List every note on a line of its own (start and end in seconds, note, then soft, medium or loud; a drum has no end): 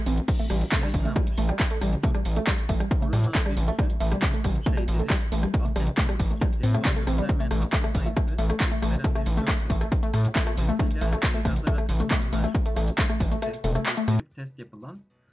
0.06 0.20 A1 loud
0.06 0.13 C4 medium
0.06 open hi-hat medium
0.17 closed hi-hat medium
0.28 kick loud
0.28 closed hi-hat medium
0.28 crash medium
0.39 0.46 A3 medium
0.39 closed hi-hat medium
0.50 0.64 A1 loud
0.50 0.54 G3 medium
0.50 cross-stick medium
0.50 open hi-hat loud
0.61 closed hi-hat medium
0.72 0.79 A3 medium
0.72 kick loud
0.72 clap loud
0.72 closed hi-hat medium
0.83 0.87 G3 medium
0.83 cross-stick medium
0.83 closed hi-hat medium
0.94 1.08 A1 medium
0.94 kick medium
0.94 open hi-hat medium
1.05 1.12 A3 medium
1.05 closed hi-hat medium
1.16 1.20 G3 medium
1.16 kick loud
1.16 cross-stick medium
1.16 closed hi-hat medium
1.27 closed hi-hat medium
1.38 1.51 A1 loud
1.38 1.44 A3 medium
1.38 open hi-hat loud
1.49 1.53 G3 medium
1.49 cross-stick medium
1.49 closed hi-hat medium
1.59 kick loud
1.59 clap loud
1.59 closed hi-hat medium
1.71 1.77 A3 medium
1.71 closed hi-hat medium
1.81 1.95 A1 medium
1.81 1.86 G3 medium
1.81 cross-stick medium
1.81 open hi-hat medium
1.93 closed hi-hat medium
2.03 2.10 A3 medium
2.03 kick loud
2.03 closed hi-hat medium
2.15 2.18 G3 medium
2.15 cross-stick medium
2.15 closed hi-hat medium
2.25 2.39 A1 medium
2.25 open hi-hat loud
2.36 2.43 A3 medium
2.36 closed hi-hat medium
2.47 2.51 G3 medium
2.47 kick loud
2.47 cross-stick medium
2.47 clap loud
2.47 closed hi-hat medium
2.58 closed hi-hat medium
2.69 2.83 A1 medium
2.69 2.76 A3 medium
2.69 kick medium
2.69 open hi-hat medium
2.80 2.84 G3 medium
2.80 cross-stick medium
2.80 closed hi-hat medium
2.91 kick loud
2.91 closed hi-hat medium
3.02 3.09 A3 medium
3.02 closed hi-hat medium
3.13 3.27 A2 loud
3.13 3.17 G3 medium
3.13 cross-stick medium
3.13 open hi-hat loud
3.24 closed hi-hat medium
3.35 3.42 A3 medium
3.35 kick loud
3.35 clap loud
3.35 closed hi-hat medium
3.46 3.50 G3 medium
3.46 cross-stick medium
3.46 closed hi-hat medium
3.57 3.70 A1 medium
3.57 open hi-hat loud
3.68 3.74 A3 medium
3.68 closed hi-hat medium
3.79 3.83 G3 medium
3.79 kick loud
3.79 cross-stick medium
3.79 closed hi-hat medium
3.90 closed hi-hat medium
4.00 4.14 A1 loud
4.00 4.07 A3 medium
4.00 open hi-hat loud
4.12 4.16 G3 medium
4.12 cross-stick medium
4.12 closed hi-hat medium
4.22 kick loud
4.22 clap loud
4.22 closed hi-hat medium
4.34 4.40 A3 medium
4.34 closed hi-hat medium
4.44 4.58 A1 medium
4.44 4.48 G3 medium
4.44 kick medium
4.44 cross-stick medium
4.44 open hi-hat loud
4.55 closed hi-hat medium
4.66 4.73 A3 medium
4.66 kick loud
4.66 closed hi-hat medium
4.77 4.81 G3 medium
4.77 cross-stick medium
4.77 closed hi-hat medium
4.88 5.02 A1 loud
4.88 open hi-hat loud
4.99 5.06 A3 medium
4.99 closed hi-hat medium
5.10 5.14 G3 medium
5.10 kick loud
5.10 cross-stick medium
5.10 clap loud
5.10 closed hi-hat medium
5.21 closed hi-hat medium
5.32 5.46 A1 medium
5.32 5.39 A3 medium
5.32 open hi-hat loud
5.43 5.47 G3 medium
5.43 cross-stick medium
5.43 closed hi-hat medium
5.54 kick loud
5.54 closed hi-hat medium
5.65 5.71 A3 medium
5.65 closed hi-hat medium
5.76 5.89 A1 medium
5.76 5.80 G3 medium
5.76 cross-stick medium
5.76 open hi-hat loud
5.87 closed hi-hat soft
5.98 6.04 A3 medium
5.98 kick loud
5.98 clap loud
5.98 closed hi-hat medium
6.09 6.13 G3 medium
6.09 cross-stick medium
6.09 closed hi-hat medium
6.20 6.33 A1 medium
6.20 kick medium
6.20 open hi-hat loud
6.31 6.37 A3 medium
6.31 closed hi-hat medium
6.41 6.45 G3 medium
6.41 kick loud
6.41 cross-stick medium
6.41 closed hi-hat medium
6.53 closed hi-hat medium
6.63 6.77 A2 loud
6.63 6.70 C4 medium
6.63 open hi-hat loud
6.74 6.81 A3 medium
6.74 cross-stick medium
6.74 closed hi-hat medium
6.85 6.92 G3 medium
6.85 kick loud
6.85 clap loud
6.85 closed hi-hat medium
6.96 7.03 A3 medium
6.96 closed hi-hat medium
7.07 7.21 A1 medium
7.07 7.17 C4 medium
7.07 cross-stick medium
7.07 open hi-hat medium
7.18 7.25 G3 medium
7.18 closed hi-hat medium
7.29 kick loud
7.29 closed hi-hat medium
7.29 shaker medium
7.40 7.47 A3 medium
7.40 closed hi-hat soft
7.40 shaker soft
7.51 7.65 A1 loud
7.51 7.58 A3 medium
7.51 cross-stick medium
7.51 open hi-hat loud
7.62 closed hi-hat soft
7.62 shaker medium
7.73 7.79 A3 medium
7.73 kick loud
7.73 clap loud
7.73 closed hi-hat medium
7.73 shaker medium
7.84 7.90 A3 medium
7.84 cross-stick medium
7.84 closed hi-hat soft
7.84 shaker soft
7.95 8.08 A1 medium
7.95 kick medium
7.95 open hi-hat medium
8.06 8.12 A3 medium
8.06 closed hi-hat medium
8.06 shaker medium
8.17 8.23 A3 medium
8.17 kick loud
8.17 cross-stick medium
8.17 closed hi-hat medium
8.17 shaker medium
8.28 closed hi-hat soft
8.28 shaker soft
8.38 8.52 A1 loud
8.38 8.45 A3 medium
8.38 open hi-hat loud
8.50 8.56 A3 medium
8.50 cross-stick medium
8.50 closed hi-hat medium
8.50 shaker medium
8.60 kick loud
8.60 clap loud
8.60 closed hi-hat medium
8.60 shaker medium
8.72 8.78 A3 medium
8.72 closed hi-hat soft
8.72 shaker soft
8.82 8.96 A1 medium
8.82 8.89 A3 medium
8.82 cross-stick medium
8.82 open hi-hat medium
8.94 closed hi-hat soft
8.94 shaker medium
9.04 9.11 A3 medium
9.04 kick loud
9.04 closed hi-hat medium
9.04 shaker medium
9.15 9.22 A3 medium
9.15 cross-stick medium
9.15 closed hi-hat soft
9.15 shaker soft
9.26 9.40 A1 medium
9.26 open hi-hat loud
9.37 9.44 A3 medium
9.37 closed hi-hat soft
9.37 shaker medium
9.48 9.55 A3 medium
9.48 kick loud
9.48 cross-stick medium
9.48 clap loud
9.48 closed hi-hat medium
9.48 shaker medium
9.59 closed hi-hat soft
9.59 shaker soft
9.70 9.84 A1 medium
9.70 9.77 A3 medium
9.70 kick medium
9.70 open hi-hat medium
9.81 9.87 A3 medium
9.81 cross-stick medium
9.81 closed hi-hat medium
9.81 shaker medium
9.92 kick loud
9.92 closed hi-hat medium
9.92 shaker medium
10.03 10.09 A3 medium
10.03 closed hi-hat medium
10.03 shaker soft
10.14 10.27 A2 loud
10.14 10.20 A3 medium
10.14 cross-stick medium
10.14 open hi-hat loud
10.25 closed hi-hat medium
10.25 shaker medium
10.36 10.42 A3 medium
10.36 kick loud
10.36 clap loud
10.36 closed hi-hat medium
10.36 shaker medium
10.47 10.53 A3 medium
10.47 cross-stick medium
10.47 closed hi-hat soft
10.47 shaker soft
10.57 10.71 A1 medium
10.57 open hi-hat medium
10.69 10.75 A3 medium
10.69 closed hi-hat soft
10.69 shaker medium
10.79 10.86 A3 medium
10.79 kick loud
10.79 cross-stick medium
10.79 closed hi-hat medium
10.79 shaker medium
10.91 closed hi-hat medium
10.91 shaker soft
11.01 11.15 A1 loud
11.01 11.08 A3 medium
11.01 open hi-hat loud
11.12 11.19 A3 medium
11.12 cross-stick medium
11.12 closed hi-hat medium
11.12 shaker medium
11.23 kick loud
11.23 clap loud
11.23 closed hi-hat medium
11.23 shaker medium
11.34 11.41 A3 medium
11.34 closed hi-hat medium
11.34 shaker soft
11.45 11.59 A1 medium
11.45 11.52 A3 medium
11.45 kick medium
11.45 cross-stick medium
11.45 open hi-hat medium
11.56 closed hi-hat medium
11.56 shaker medium
11.67 11.74 A3 medium
11.67 kick loud
11.67 closed hi-hat medium
11.67 shaker medium
11.78 11.84 A3 medium
11.78 cross-stick medium
11.78 closed hi-hat medium
11.78 shaker soft
11.89 12.03 A1 loud
11.89 open hi-hat loud
12.00 12.06 A3 medium
12.00 closed hi-hat medium
12.00 shaker medium
12.11 12.17 A3 medium
12.11 kick loud
12.11 cross-stick medium
12.11 clap loud
12.11 closed hi-hat medium
12.11 shaker medium
12.22 closed hi-hat medium
12.22 shaker soft
12.33 12.46 A1 medium
12.33 12.39 A3 medium
12.33 open hi-hat medium
12.44 12.50 A3 medium
12.44 cross-stick medium
12.44 closed hi-hat medium
12.44 shaker medium
12.55 kick loud
12.55 closed hi-hat medium
12.55 shaker medium
12.66 12.72 A3 medium
12.66 closed hi-hat medium
12.66 shaker soft
12.76 12.90 A1 medium
12.76 12.83 A3 medium
12.76 cross-stick medium
12.76 open hi-hat loud
12.88 closed hi-hat medium
12.88 shaker medium
12.98 13.05 A3 medium
12.98 kick loud
12.98 clap loud
12.98 closed hi-hat medium
12.98 shaker medium
13.10 13.16 A3 medium
13.10 cross-stick medium
13.10 closed hi-hat medium
13.10 shaker soft
13.20 13.34 A1 medium
13.20 kick medium
13.20 open hi-hat medium
13.32 13.38 A3 medium
13.32 closed hi-hat medium
13.32 shaker medium
13.42 13.49 A3 medium
13.42 cross-stick medium
13.42 closed hi-hat medium
13.42 shaker medium
13.53 closed hi-hat medium
13.53 shaker soft
13.64 13.78 E1 loud
13.64 13.71 A3 medium
13.64 open hi-hat loud
13.75 13.82 A3 medium
13.75 cross-stick medium
13.75 closed hi-hat medium
13.75 shaker medium
13.86 clap loud
13.86 closed hi-hat medium
13.86 shaker medium
13.97 14.04 A3 medium
13.97 closed hi-hat medium
13.97 shaker soft
14.08 14.20 A2 medium
14.08 14.15 A3 medium
14.08 cross-stick medium
14.08 open hi-hat medium